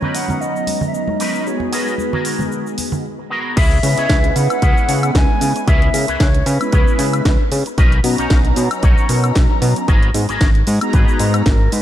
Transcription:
Already playing: F#3 B3 C#4 D#4 C#5 A#5
0.02 C#4 D#4 A#4 B4, low conga
0.15 F#5, open hi-hat, cabasa
0.28 high conga, low conga, cabasa
0.41 D#5, cabasa
0.56 cabasa
0.67 open hi-hat, high conga, cabasa
0.81 low conga, cabasa
0.87 E5
0.94 D#5, cabasa
1.08 muted clean electric guitar stroke, high conga
1.20 C#4 D#4 A#4 B4, open hi-hat, cabasa
1.35 cabasa
1.40 D#5
1.45 G#3 B3 D#4 F#4 G#4 C#5, cabasa
1.60 high conga
1.72 B3 F#4 G#4 A#4 B4, open hi-hat, cabasa
1.88 cabasa
1.98 high conga, cabasa
2.13 B3 F#4 G#4 A#4, low conga
2.25 open hi-hat, cabasa
2.39 high conga, low conga, cabasa
2.52 cabasa
2.67 cabasa
2.78 open hi-hat, high conga, cabasa
2.92 low conga, cabasa
3.18 muted clean electric guitar stroke
3.30 B3 F#4 G#4 A#4
3.56 C#2 C#4 E4 G#4 B4 E5, kick, closed hi-hat, crash, cabasa
3.71 closed hi-hat
3.83 C#3 G#3 B3 C#4 E4 B4, open hi-hat, cabasa
3.97 C#2 C#4 E4 G#4 C#5, closed hi-hat, cabasa
4.09 C#2, kick, snare, closed hi-hat, cabasa
4.24 closed hi-hat
4.35 C#3 F#5, muted clean electric guitar stroke, open hi-hat, cabasa
4.50 G#3 B3 C#4 E4 B4, closed hi-hat, cabasa, high woodblock
4.61 C#2 C#4 E4 G#4 B4, kick, closed hi-hat, cabasa
4.77 cabasa
4.88 C#3 G#3 B3 C#4 E4 B4, open hi-hat, cabasa
5.02 G#3 B3 C#4 E4 B4, closed hi-hat, cabasa, high woodblock
5.15 C#2 G#5, kick, snare, closed hi-hat, cabasa
5.41 C#3, muted clean electric guitar stroke, open hi-hat, cabasa
5.55 muted clean electric guitar stroke, closed hi-hat, cabasa
5.67 C#2 C#4 E4 G#4 B4 E5, kick, closed hi-hat, cabasa
5.82 closed hi-hat
5.94 C#3 G#3 B3 C#4 E4 A#4, open hi-hat, cabasa
6.08 C#2 C#4 E4 G#4 B4, closed hi-hat, cabasa
6.20 C#2 C#5, kick, snare, closed hi-hat, cabasa
6.34 closed hi-hat
6.46 C#3 B4, muted clean electric guitar stroke, open hi-hat, cabasa
6.60 G#3 B3 C#4 E4 B4, closed hi-hat, cabasa, high woodblock
6.72 C#2 C#4 E4 G#4 B4, kick, closed hi-hat, cabasa
6.88 cabasa
6.99 C#3, open hi-hat, cabasa
7.13 closed hi-hat, cabasa, high woodblock
7.25 C#2 G#3 B3 C#4 E4 B4, kick, snare, closed hi-hat, cabasa
7.51 C#3, muted clean electric guitar stroke, open hi-hat, cabasa
7.66 muted clean electric guitar stroke, closed hi-hat, cabasa
7.78 B1 C#4 D#4 A#4 B4, kick, closed hi-hat, cabasa
7.92 closed hi-hat
8.03 B2 F#3 B3 C#4 D#4 A#5, open hi-hat, cabasa
8.18 B1 C#4 D#4 A#4 C#5, closed hi-hat, cabasa
8.30 B1, kick, snare, closed hi-hat, cabasa
8.45 closed hi-hat
8.56 B2, muted clean electric guitar stroke, open hi-hat, cabasa
8.71 F#3 B3 C#4 D#4 A#5, closed hi-hat, cabasa, high woodblock
8.83 B1 C#4 D#4 A#4 C#5, kick, closed hi-hat, cabasa
8.98 cabasa
9.09 B2 F#3 B3 C#4 D#4 A#4, open hi-hat, cabasa
9.23 F#3 B3 C#4 D#4 A#5, closed hi-hat, cabasa, high woodblock
9.35 B1, kick, snare, closed hi-hat, cabasa
9.62 B2, muted clean electric guitar stroke, open hi-hat, cabasa
9.76 muted clean electric guitar stroke, closed hi-hat, cabasa
9.88 G#1 B3 F#4 G#4 A#4, kick, closed hi-hat, cabasa
10.03 closed hi-hat
10.14 G#2 G#3 B3 D#4 F#4 G#4, open hi-hat, cabasa
10.29 G#1 B3 F#4 G#4 A#4, closed hi-hat, cabasa
10.41 G#1, kick, snare, closed hi-hat, cabasa
10.55 closed hi-hat
10.67 G#2, muted clean electric guitar stroke, open hi-hat, cabasa
10.81 G#3 B3 D#4 F#4 A#5, closed hi-hat, cabasa, high woodblock
10.93 G#1 B3 F#4 G#4 B4, kick, closed hi-hat, cabasa
11.08 cabasa
11.19 G#2, open hi-hat, cabasa
11.34 closed hi-hat, cabasa, high woodblock
11.46 G#1 G#3 B3 D#4 A#4, kick, snare, closed hi-hat, cabasa
11.72 G#2 B4, muted clean electric guitar stroke, open hi-hat, cabasa

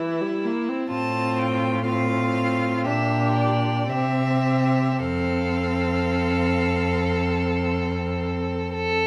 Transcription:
Already playing: E3 E4
0.21 G3
0.45 A#3
0.69 C4
0.90 A2 C4 F4 A5
1.38 G5
1.85 C4 F4 F5
2.85 A#2 D4 G4 E5
3.37 D5
3.89 C3 C4 G4 E5
4.99 F2 C4 A4 F5
8.73 A4

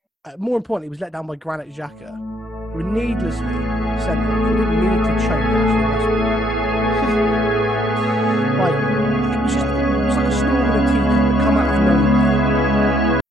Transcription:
1.54 A1 A2
2.17 A3
2.67 B3
3.06 C#5
3.22 G#4
8.20 C#2 C#3
8.56 G#3
9.99 E4

